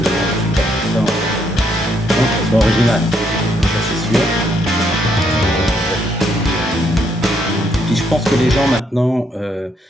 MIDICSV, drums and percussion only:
0, 0, Header, 1, 2, 480
1, 0, Start_track
1, 0, Key_signature, 0, "minor"
1, 0, Tempo, 512821
1, 1484, Time_signature, 4, 2, 24, 8
1, 8233, End_track
2, 0, Start_track
2, 0, Title_t, "Drums"
2, 48, Note_on_c, 9, 46, 77
2, 55, Note_on_c, 9, 38, 121
2, 141, Note_off_c, 9, 46, 0
2, 149, Note_off_c, 9, 38, 0
2, 292, Note_on_c, 9, 46, 56
2, 386, Note_off_c, 9, 46, 0
2, 530, Note_on_c, 9, 36, 93
2, 536, Note_on_c, 9, 46, 69
2, 624, Note_off_c, 9, 36, 0
2, 629, Note_off_c, 9, 46, 0
2, 769, Note_on_c, 9, 46, 58
2, 863, Note_off_c, 9, 46, 0
2, 1006, Note_on_c, 9, 46, 77
2, 1013, Note_on_c, 9, 38, 125
2, 1099, Note_off_c, 9, 46, 0
2, 1107, Note_off_c, 9, 38, 0
2, 1244, Note_on_c, 9, 46, 60
2, 1337, Note_off_c, 9, 46, 0
2, 1483, Note_on_c, 9, 36, 112
2, 1483, Note_on_c, 9, 46, 79
2, 1577, Note_off_c, 9, 36, 0
2, 1577, Note_off_c, 9, 46, 0
2, 1612, Note_on_c, 9, 38, 31
2, 1706, Note_off_c, 9, 38, 0
2, 1721, Note_on_c, 9, 46, 52
2, 1815, Note_off_c, 9, 46, 0
2, 1960, Note_on_c, 9, 46, 85
2, 1968, Note_on_c, 9, 38, 114
2, 2054, Note_off_c, 9, 46, 0
2, 2061, Note_off_c, 9, 38, 0
2, 2211, Note_on_c, 9, 46, 59
2, 2304, Note_off_c, 9, 46, 0
2, 2444, Note_on_c, 9, 36, 98
2, 2447, Note_on_c, 9, 46, 80
2, 2538, Note_off_c, 9, 36, 0
2, 2540, Note_off_c, 9, 46, 0
2, 2688, Note_on_c, 9, 46, 61
2, 2782, Note_off_c, 9, 46, 0
2, 2926, Note_on_c, 9, 46, 88
2, 2934, Note_on_c, 9, 38, 123
2, 3020, Note_off_c, 9, 46, 0
2, 3027, Note_off_c, 9, 38, 0
2, 3167, Note_on_c, 9, 46, 64
2, 3260, Note_off_c, 9, 46, 0
2, 3397, Note_on_c, 9, 36, 116
2, 3397, Note_on_c, 9, 46, 88
2, 3491, Note_off_c, 9, 36, 0
2, 3491, Note_off_c, 9, 46, 0
2, 3633, Note_on_c, 9, 46, 62
2, 3726, Note_off_c, 9, 46, 0
2, 3767, Note_on_c, 9, 38, 35
2, 3861, Note_off_c, 9, 38, 0
2, 3872, Note_on_c, 9, 46, 83
2, 3879, Note_on_c, 9, 38, 107
2, 3965, Note_off_c, 9, 46, 0
2, 3973, Note_off_c, 9, 38, 0
2, 4120, Note_on_c, 9, 46, 54
2, 4214, Note_off_c, 9, 46, 0
2, 4367, Note_on_c, 9, 38, 64
2, 4460, Note_off_c, 9, 38, 0
2, 4489, Note_on_c, 9, 38, 59
2, 4582, Note_off_c, 9, 38, 0
2, 4725, Note_on_c, 9, 47, 70
2, 4819, Note_off_c, 9, 47, 0
2, 4840, Note_on_c, 9, 45, 90
2, 4933, Note_off_c, 9, 45, 0
2, 5079, Note_on_c, 9, 43, 104
2, 5173, Note_off_c, 9, 43, 0
2, 5198, Note_on_c, 9, 43, 84
2, 5291, Note_off_c, 9, 43, 0
2, 5318, Note_on_c, 9, 36, 100
2, 5322, Note_on_c, 9, 49, 95
2, 5412, Note_off_c, 9, 36, 0
2, 5416, Note_off_c, 9, 49, 0
2, 5567, Note_on_c, 9, 46, 49
2, 5660, Note_off_c, 9, 46, 0
2, 5808, Note_on_c, 9, 46, 71
2, 5816, Note_on_c, 9, 38, 99
2, 5902, Note_off_c, 9, 46, 0
2, 5909, Note_off_c, 9, 38, 0
2, 6042, Note_on_c, 9, 36, 76
2, 6047, Note_on_c, 9, 46, 54
2, 6136, Note_off_c, 9, 36, 0
2, 6140, Note_off_c, 9, 46, 0
2, 6283, Note_on_c, 9, 46, 72
2, 6377, Note_off_c, 9, 46, 0
2, 6524, Note_on_c, 9, 36, 80
2, 6531, Note_on_c, 9, 46, 57
2, 6618, Note_off_c, 9, 36, 0
2, 6624, Note_off_c, 9, 46, 0
2, 6768, Note_on_c, 9, 46, 79
2, 6775, Note_on_c, 9, 38, 107
2, 6861, Note_off_c, 9, 46, 0
2, 6869, Note_off_c, 9, 38, 0
2, 7017, Note_on_c, 9, 46, 51
2, 7111, Note_off_c, 9, 46, 0
2, 7247, Note_on_c, 9, 36, 105
2, 7251, Note_on_c, 9, 46, 74
2, 7340, Note_off_c, 9, 36, 0
2, 7344, Note_off_c, 9, 46, 0
2, 7488, Note_on_c, 9, 46, 52
2, 7582, Note_off_c, 9, 46, 0
2, 7725, Note_on_c, 9, 46, 74
2, 7733, Note_on_c, 9, 38, 103
2, 7819, Note_off_c, 9, 46, 0
2, 7827, Note_off_c, 9, 38, 0
2, 7964, Note_on_c, 9, 36, 85
2, 7965, Note_on_c, 9, 46, 51
2, 8057, Note_off_c, 9, 36, 0
2, 8059, Note_off_c, 9, 46, 0
2, 8097, Note_on_c, 9, 38, 32
2, 8191, Note_off_c, 9, 38, 0
2, 8233, End_track
0, 0, End_of_file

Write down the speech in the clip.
mais bon, c'est pas trop ça en fait. Non, qu'elle soit originale, hmm. ça c'est sûr. et puis, et puis je pense que les gens maintenant,